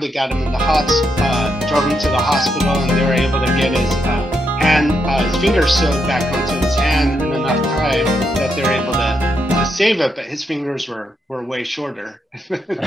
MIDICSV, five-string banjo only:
0, 0, Header, 1, 2, 480
1, 0, Start_track
1, 0, Key_signature, -4, "minor"
1, 0, Tempo, 287494
1, 519, Time_signature, 4, 2, 24, 8
1, 19586, End_track
2, 0, Start_track
2, 0, Title_t, "Five-string banjo"
2, 0, Program_c, 0, 105
2, 523, Note_on_c, 0, 60, 60
2, 771, Note_on_c, 0, 65, 57
2, 995, Note_on_c, 0, 68, 55
2, 1243, Note_on_c, 0, 56, 63
2, 1435, Note_off_c, 0, 65, 0
2, 1468, Note_off_c, 0, 68, 0
2, 1475, Note_on_c, 0, 68, 65
2, 1725, Note_on_c, 0, 65, 50
2, 1954, Note_on_c, 0, 53, 47
2, 2197, Note_off_c, 0, 56, 0
2, 2203, Note_on_c, 0, 56, 59
2, 2391, Note_off_c, 0, 65, 0
2, 2433, Note_off_c, 0, 56, 0
2, 2436, Note_off_c, 0, 53, 0
2, 2440, Note_on_c, 0, 56, 73
2, 2686, Note_on_c, 0, 63, 57
2, 2860, Note_off_c, 0, 60, 0
2, 2915, Note_off_c, 0, 56, 0
2, 2922, Note_on_c, 0, 56, 56
2, 3164, Note_on_c, 0, 60, 58
2, 3351, Note_off_c, 0, 63, 0
2, 3401, Note_on_c, 0, 63, 69
2, 3629, Note_off_c, 0, 68, 0
2, 3636, Note_on_c, 0, 68, 52
2, 3868, Note_off_c, 0, 60, 0
2, 3875, Note_on_c, 0, 60, 45
2, 4075, Note_off_c, 0, 63, 0
2, 4118, Note_on_c, 0, 63, 58
2, 4342, Note_off_c, 0, 56, 0
2, 4348, Note_on_c, 0, 56, 76
2, 4352, Note_off_c, 0, 63, 0
2, 4604, Note_on_c, 0, 65, 62
2, 4830, Note_off_c, 0, 56, 0
2, 4836, Note_on_c, 0, 56, 61
2, 5077, Note_off_c, 0, 60, 0
2, 5084, Note_on_c, 0, 60, 57
2, 5302, Note_off_c, 0, 65, 0
2, 5309, Note_on_c, 0, 65, 65
2, 5551, Note_off_c, 0, 68, 0
2, 5558, Note_on_c, 0, 68, 56
2, 5784, Note_off_c, 0, 60, 0
2, 5791, Note_on_c, 0, 60, 46
2, 6033, Note_off_c, 0, 65, 0
2, 6040, Note_on_c, 0, 65, 57
2, 6260, Note_off_c, 0, 56, 0
2, 6267, Note_on_c, 0, 56, 82
2, 6503, Note_off_c, 0, 65, 0
2, 6510, Note_on_c, 0, 65, 58
2, 6739, Note_off_c, 0, 56, 0
2, 6745, Note_on_c, 0, 56, 54
2, 6978, Note_off_c, 0, 60, 0
2, 6985, Note_on_c, 0, 60, 50
2, 7206, Note_off_c, 0, 65, 0
2, 7213, Note_on_c, 0, 65, 69
2, 7458, Note_off_c, 0, 68, 0
2, 7464, Note_on_c, 0, 68, 53
2, 7693, Note_off_c, 0, 60, 0
2, 7699, Note_on_c, 0, 60, 45
2, 7931, Note_off_c, 0, 65, 0
2, 7938, Note_on_c, 0, 65, 53
2, 8165, Note_off_c, 0, 56, 0
2, 8171, Note_on_c, 0, 56, 75
2, 8414, Note_off_c, 0, 65, 0
2, 8421, Note_on_c, 0, 65, 54
2, 8637, Note_off_c, 0, 56, 0
2, 8657, Note_on_c, 0, 56, 57
2, 8895, Note_off_c, 0, 60, 0
2, 8901, Note_on_c, 0, 60, 53
2, 9086, Note_off_c, 0, 65, 0
2, 9134, Note_on_c, 0, 65, 68
2, 9332, Note_off_c, 0, 56, 0
2, 9376, Note_off_c, 0, 68, 0
2, 9383, Note_on_c, 0, 68, 47
2, 9566, Note_off_c, 0, 60, 0
2, 9605, Note_on_c, 0, 60, 49
2, 9810, Note_off_c, 0, 65, 0
2, 9857, Note_on_c, 0, 65, 55
2, 10046, Note_off_c, 0, 68, 0
2, 10084, Note_on_c, 0, 56, 69
2, 10285, Note_off_c, 0, 60, 0
2, 10312, Note_off_c, 0, 65, 0
2, 10332, Note_on_c, 0, 65, 58
2, 10550, Note_off_c, 0, 56, 0
2, 10570, Note_on_c, 0, 56, 59
2, 10824, Note_on_c, 0, 60, 62
2, 11000, Note_off_c, 0, 65, 0
2, 11050, Note_on_c, 0, 65, 68
2, 11248, Note_off_c, 0, 56, 0
2, 11300, Note_on_c, 0, 68, 54
2, 11486, Note_off_c, 0, 60, 0
2, 11534, Note_on_c, 0, 60, 45
2, 11728, Note_off_c, 0, 65, 0
2, 11785, Note_on_c, 0, 65, 56
2, 11965, Note_off_c, 0, 68, 0
2, 12011, Note_off_c, 0, 60, 0
2, 12014, Note_off_c, 0, 65, 0
2, 12018, Note_on_c, 0, 63, 61
2, 12247, Note_off_c, 0, 63, 0
2, 12267, Note_on_c, 0, 63, 62
2, 12478, Note_off_c, 0, 63, 0
2, 12498, Note_on_c, 0, 63, 54
2, 12748, Note_on_c, 0, 58, 69
2, 12961, Note_off_c, 0, 63, 0
2, 12981, Note_on_c, 0, 63, 68
2, 13201, Note_off_c, 0, 63, 0
2, 13221, Note_on_c, 0, 63, 56
2, 13410, Note_off_c, 0, 58, 0
2, 13448, Note_on_c, 0, 51, 53
2, 13701, Note_on_c, 0, 58, 58
2, 13887, Note_off_c, 0, 63, 0
2, 13931, Note_off_c, 0, 51, 0
2, 13934, Note_off_c, 0, 58, 0
2, 13937, Note_on_c, 0, 60, 63
2, 14183, Note_on_c, 0, 65, 57
2, 14423, Note_on_c, 0, 68, 56
2, 14615, Note_off_c, 0, 60, 0
2, 14669, Note_on_c, 0, 56, 74
2, 14851, Note_off_c, 0, 65, 0
2, 14885, Note_off_c, 0, 68, 0
2, 14905, Note_on_c, 0, 68, 70
2, 15154, Note_on_c, 0, 65, 55
2, 15334, Note_off_c, 0, 56, 0
2, 15390, Note_on_c, 0, 53, 51
2, 15581, Note_off_c, 0, 68, 0
2, 15638, Note_on_c, 0, 56, 59
2, 15818, Note_off_c, 0, 65, 0
2, 15845, Note_off_c, 0, 56, 0
2, 15865, Note_on_c, 0, 56, 77
2, 15866, Note_off_c, 0, 53, 0
2, 15900, Note_on_c, 0, 60, 89
2, 15934, Note_on_c, 0, 65, 77
2, 15968, Note_on_c, 0, 68, 85
2, 16093, Note_off_c, 0, 56, 0
2, 16112, Note_off_c, 0, 60, 0
2, 16131, Note_off_c, 0, 65, 0
2, 16148, Note_off_c, 0, 68, 0
2, 19586, End_track
0, 0, End_of_file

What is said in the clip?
They got him in the hos, uh, drove him to the hospital, and they were able to get his uh, hand, uh, his finger sewed back onto his hand in enough time that they were able to to save it. But his fingers were were way shorter